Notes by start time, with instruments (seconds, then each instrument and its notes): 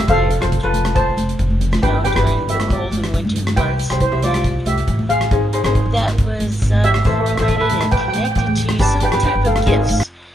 0.07 upright bass F1, ukulele F4 A4 C5, steel pan A4 F5, kick, closed hi-hat, low conga
0.31 closed hi-hat
0.41 upright bass F1, ukulele F4 A4 C5, cross-stick, closed hi-hat
0.52 kick, closed hi-hat
0.63 upright bass F1, ukulele F4 A4 B4
0.74 closed hi-hat, high conga, low conga
0.85 cross-stick, closed hi-hat, high conga
0.95 steel pan C5 A5, kick, closed hi-hat
1.17 upright bass F1, closed hi-hat, high conga
1.29 closed hi-hat
1.39 upright bass F1, kick, closed hi-hat
1.50 high conga
1.61 closed hi-hat, low conga
1.72 cross-stick, closed hi-hat, high conga
1.82 upright bass G1, ukulele D4 G4 B4, steel pan B4 G5, kick, closed hi-hat, low conga
2.04 ukulele D4 G4 B4, steel pan B4 G5, closed hi-hat, low conga
2.15 upright bass G1, ukulele D4 G4 B4, cross-stick, closed hi-hat
2.27 kick, closed hi-hat
2.38 upright bass G1
2.48 steel pan G4 E5, closed hi-hat, low conga
2.59 cross-stick, closed hi-hat, high conga
2.70 steel pan G4 D5, kick, closed hi-hat
2.91 upright bass G1, closed hi-hat, high conga
3.04 cross-stick, closed hi-hat
3.14 upright bass G2, kick, closed hi-hat
3.25 high conga
3.36 closed hi-hat, low conga
3.47 cross-stick, closed hi-hat, high conga
3.56 upright bass C2, ukulele E4 G4 C5, steel pan B4 G5, kick, closed hi-hat, low conga
3.79 closed hi-hat
3.90 upright bass C2, ukulele E4 G4 C5, cross-stick, closed hi-hat
4.00 steel pan E4 C5, kick, closed hi-hat
4.12 upright bass C2, ukulele G4 C5 E5
4.22 steel pan F4 D5, closed hi-hat, high conga, low conga
4.34 cross-stick, closed hi-hat, high conga
4.44 kick, closed hi-hat
4.65 upright bass C2, steel pan G4 E5, closed hi-hat, high conga
4.78 closed hi-hat
4.88 upright bass A1, kick, closed hi-hat
4.99 high conga
5.09 steel pan G#4 F5, closed hi-hat, low conga
5.21 cross-stick, closed hi-hat
5.31 upright bass G#1, ukulele D#4 G#4 C5, kick, closed hi-hat, low conga
5.53 ukulele D#4 G#4 C5, closed hi-hat
5.64 upright bass G#1, ukulele D#4 G#4 C5, cross-stick, closed hi-hat
5.75 kick, closed hi-hat
5.86 upright bass G#1
5.97 closed hi-hat, high conga, low conga
6.08 cross-stick, closed hi-hat, high conga
6.18 kick, closed hi-hat
6.39 upright bass G#1, closed hi-hat, high conga
6.52 closed hi-hat
6.62 upright bass G#1, kick, closed hi-hat
6.73 high conga
6.84 steel pan G4 E5, closed hi-hat, low conga
6.92 steel pan E5, cross-stick, closed hi-hat, high conga
6.99 steel pan E5
7.05 upright bass A1, ukulele E4 A4 C5, steel pan E5, kick, closed hi-hat, low conga
7.13 steel pan E5
7.21 steel pan E5
7.26 steel pan E5, closed hi-hat
7.36 upright bass A1, ukulele E4 A4 C5, steel pan E5, cross-stick, closed hi-hat
7.42 steel pan E5
7.48 steel pan E5, kick, closed hi-hat
7.57 upright bass A1, ukulele E4, steel pan E5
7.61 ukulele A4 B4
7.70 closed hi-hat, high conga, low conga
7.81 cross-stick, closed hi-hat, high conga
7.91 steel pan B4 G5, kick, closed hi-hat
8.01 steel pan G5
8.08 steel pan G5
8.14 upright bass A1, steel pan G5, closed hi-hat, high conga
8.24 steel pan G5, closed hi-hat
8.31 steel pan G5, closed hi-hat
8.36 upright bass A1, steel pan G5, kick
8.47 steel pan G5, high conga
8.57 closed hi-hat, low conga
8.69 cross-stick, closed hi-hat, high conga
8.79 upright bass G1, ukulele D4 G4 B4, steel pan D5 A5, kick, closed hi-hat, low conga
9.00 ukulele D4 G4 B4, steel pan B4, closed hi-hat, low conga
9.05 steel pan G5
9.12 upright bass G1, ukulele D4 G4 B4, cross-stick, closed hi-hat
9.23 steel pan B4 G5, kick, closed hi-hat
9.35 upright bass G1
9.45 steel pan A4 F5, closed hi-hat, high conga, low conga
9.56 steel pan F5, cross-stick, closed hi-hat, high conga
9.64 upright bass G#1, ukulele D#4 G#4 C5, steel pan F5, kick, closed hi-hat
9.70 steel pan F5
9.79 steel pan F5
9.85 steel pan F5
9.89 upright bass G#1, steel pan F5, closed hi-hat, high conga
9.99 steel pan F5, cross-stick, closed hi-hat